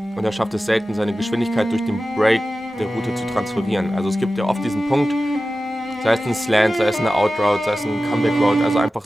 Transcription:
0.00 0.39 G3 soft
0.40 1.19 G#3 medium
1.18 1.99 A#3 medium
1.99 2.78 C4 medium
2.78 3.57 B2 soft
2.78 3.59 B3 medium
3.58 4.57 G3 medium
4.56 5.37 D4 medium
5.35 6.55 C4 medium
6.56 6.95 F4 medium
6.94 7.77 D#4 medium
7.77 8.88 B2 medium
7.77 8.88 D4 medium

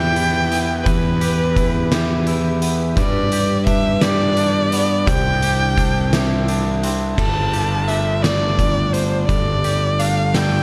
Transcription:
0.00 0.82 E2 medium
0.00 0.51 E3 medium
0.00 2.93 E3 medium
0.00 0.15 E4 soft
0.00 2.93 E4 medium
0.00 1.21 G4 medium
0.00 5.04 G4 medium
0.00 2.93 B4 medium
0.00 0.50 E5 medium
0.00 0.85 G5 medium
0.16 1.55 E4 medium
0.16 closed hi-hat soft
0.51 2.26 B3 soft
0.51 0.86 E5 medium
0.51 closed hi-hat soft
0.84 2.93 E2 medium
0.84 2.62 E3 medium
0.84 2.25 B4 medium
0.84 1.55 B4 medium
0.84 kick medium
0.84 closed hi-hat medium
1.21 1.91 G4 medium
1.21 closed hi-hat soft
1.56 2.26 E4 medium
1.56 1.91 B4 medium
1.56 kick medium
1.56 closed hi-hat medium
1.91 3.32 G4 medium
1.91 2.60 E5 medium
1.91 snare medium
1.91 closed hi-hat medium
2.27 2.97 E4 medium
2.27 closed hi-hat soft
2.61 2.97 B3 medium
2.61 2.96 E5 medium
2.61 closed hi-hat soft
2.96 5.03 G2 medium
2.96 6.47 G3 medium
2.96 5.05 B3 medium
2.96 7.14 D4 medium
2.96 3.66 B4 medium
2.96 3.63 D5 medium
2.96 kick medium
2.96 closed hi-hat medium
3.32 4.02 G4 medium
3.32 closed hi-hat medium
3.66 4.37 D4 medium
3.66 4.02 B4 medium
3.66 4.03 E5 medium
3.66 kick medium
3.66 closed hi-hat medium
4.01 5.43 G4 medium
4.01 5.09 D5 medium
4.01 4.71 D5 medium
4.01 snare medium
4.01 closed hi-hat medium
4.37 5.11 D4 medium
4.37 closed hi-hat soft
4.72 5.08 B3 medium
4.72 5.07 D5 medium
4.72 closed hi-hat medium
5.07 7.14 C2 medium
5.07 7.16 C3 medium
5.07 6.84 C3 medium
5.07 7.16 C4 medium
5.07 7.16 E4 medium
5.07 5.76 C5 medium
5.07 6.48 G5 medium
5.07 kick medium
5.07 closed hi-hat medium
5.42 6.13 G4 medium
5.42 closed hi-hat medium
5.77 6.48 D4 medium
5.77 6.12 C5 medium
5.77 kick medium
5.77 closed hi-hat medium
6.13 7.19 G4 medium
6.13 6.82 E5 medium
6.13 snare medium
6.13 closed hi-hat medium
6.48 7.19 D4 medium
6.48 closed hi-hat medium
6.83 7.19 C4 medium
6.83 7.18 E5 medium
6.83 closed hi-hat medium
7.16 9.25 G1 medium
7.16 8.58 G3 soft
7.16 10.62 G3 medium
7.16 10.62 A3 medium
7.16 10.62 D4 medium
7.16 7.87 A4 medium
7.16 7.89 A5 medium
7.16 kick medium
7.16 crash medium
7.53 9.64 G4 medium
7.53 closed hi-hat soft
7.88 8.92 D4 soft
7.88 8.23 A4 medium
7.88 8.24 E5 medium
7.88 closed hi-hat soft
8.23 10.00 A3 soft
8.23 8.95 D5 medium
8.23 8.93 D5 medium
8.23 snare medium
8.23 closed hi-hat medium
8.59 9.28 G3 medium
8.59 kick medium
8.59 closed hi-hat soft
8.93 9.99 D4 soft
8.93 9.27 C5 medium
8.93 9.29 D5 medium
8.93 closed hi-hat soft
9.27 10.62 G1 medium
9.27 10.62 G3 medium
9.27 9.98 A4 medium
9.27 10.01 D5 medium
9.27 kick medium
9.27 closed hi-hat medium
9.64 10.62 G4 medium
9.64 closed hi-hat soft
9.99 10.62 D4 medium
9.99 10.35 A4 medium
9.99 10.36 F5 medium
9.99 closed hi-hat soft
10.33 10.62 A3 soft
10.33 10.62 D5 medium
10.33 10.62 G5 medium
10.33 snare medium
10.33 closed hi-hat medium

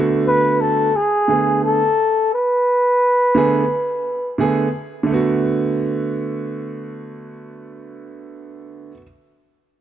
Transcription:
0.00 0.89 D3 medium
0.00 0.89 A3 medium
0.00 0.89 B3 medium
0.00 0.90 F#4 medium
0.27 0.62 B4 loud
0.61 0.97 A4 loud
0.96 1.64 G#4 loud
1.28 1.80 D3 medium
1.28 1.80 A3 medium
1.28 1.81 B3 medium
1.28 1.81 G#4 medium
1.64 2.29 A4 medium
2.33 4.36 B4 medium
3.35 3.62 D3 medium
3.35 3.63 A3 medium
3.35 3.63 B3 medium
3.35 3.63 G#4 medium
4.38 4.65 D3 medium
4.38 4.66 A3 medium
4.38 4.66 B3 medium
4.38 4.67 G#4 medium
5.03 8.91 D3 medium
5.03 8.94 A3 medium
5.10 8.98 B3 medium
5.10 9.01 F#4 medium

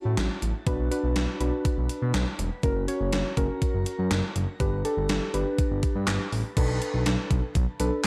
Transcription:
0.00 0.30 C#4 medium
0.00 0.30 E4 medium
0.00 0.30 F#4 medium
0.05 0.16 A2 loud
0.17 0.28 A1 loud
0.17 snare loud
0.17 closed hi-hat medium
0.42 0.53 A1 medium
0.42 closed hi-hat medium
0.67 0.77 B1 loud
0.67 0.88 D4 medium
0.67 0.88 F#4 medium
0.67 0.88 B4 medium
0.67 kick loud
0.67 closed hi-hat medium
0.79 0.90 B1 loud
0.91 1.35 D4 medium
0.91 1.35 F#4 medium
0.91 1.35 B4 medium
0.91 closed hi-hat medium
1.03 1.14 B1 loud
1.16 1.27 B1 loud
1.16 snare loud
1.16 closed hi-hat medium
1.40 1.51 B1 loud
1.40 2.27 D4 medium
1.40 2.27 F#4 medium
1.40 2.27 B4 medium
1.40 closed hi-hat medium
1.65 kick medium
1.65 closed hi-hat medium
1.77 1.88 B1 loud
1.89 closed hi-hat medium
2.02 2.13 B2 loud
2.14 2.25 B1 loud
2.14 snare loud
2.14 closed hi-hat medium
2.39 2.50 E1 medium
2.39 closed hi-hat medium
2.63 2.74 F#1 loud
2.63 2.85 C#4 medium
2.63 2.85 F#4 medium
2.63 2.85 A#4 loud
2.63 kick loud
2.63 closed hi-hat medium
2.76 2.86 F#1 medium
2.88 3.31 C#4 medium
2.88 3.31 F#4 medium
2.88 3.31 C#5 loud
2.88 closed hi-hat medium
3.00 3.11 F#1 loud
3.12 3.23 F#1 loud
3.12 snare loud
3.12 closed hi-hat medium
3.37 3.48 F#1 loud
3.37 4.24 C#4 medium
3.37 4.24 F#4 medium
3.37 4.24 A#4 medium
3.37 kick loud
3.37 closed hi-hat medium
3.62 kick medium
3.62 closed hi-hat medium
3.74 3.85 F#1 loud
3.86 closed hi-hat medium
3.99 4.09 F#2 loud
4.11 4.22 F#1 loud
4.11 snare loud
4.11 closed hi-hat medium
4.36 4.46 F#1 loud
4.36 closed hi-hat medium
4.60 4.71 G1 loud
4.60 4.82 D4 medium
4.60 4.82 G4 medium
4.60 4.82 B4 loud
4.60 kick loud
4.60 closed hi-hat medium
4.72 4.83 G1 medium
4.85 5.28 D4 medium
4.85 5.28 G4 medium
4.85 5.28 A4 medium
4.85 closed hi-hat medium
4.97 5.08 G1 loud
5.09 5.20 G1 loud
5.09 snare loud
5.09 closed hi-hat medium
5.34 5.45 G1 loud
5.34 6.21 D4 medium
5.34 6.21 G4 medium
5.34 6.21 B4 loud
5.34 closed hi-hat medium
5.58 kick medium
5.58 closed hi-hat medium
5.71 5.82 G1 medium
5.83 kick loud
5.83 closed hi-hat medium
5.95 6.06 G2 loud
6.08 6.18 G1 loud
6.08 snare loud
6.08 clap loud
6.08 closed hi-hat medium
6.32 6.43 A1 medium
6.32 open hi-hat medium
6.57 6.68 B1 loud
6.57 7.44 D4 medium
6.57 7.44 A4 medium
6.57 7.44 B4 medium
6.57 kick loud
6.57 closed hi-hat medium
6.57 crash loud
6.69 6.80 B1 medium
6.82 closed hi-hat medium
6.94 7.04 B1 loud
7.06 7.17 B1 loud
7.06 snare loud
7.06 closed hi-hat medium
7.31 7.41 B1 loud
7.31 kick loud
7.31 closed hi-hat medium
7.55 7.66 B1 loud
7.55 kick medium
7.55 closed hi-hat medium
7.80 7.91 B1 loud
7.80 8.06 D4 medium
7.80 8.06 A4 medium
7.80 8.06 B4 medium
7.80 closed hi-hat medium

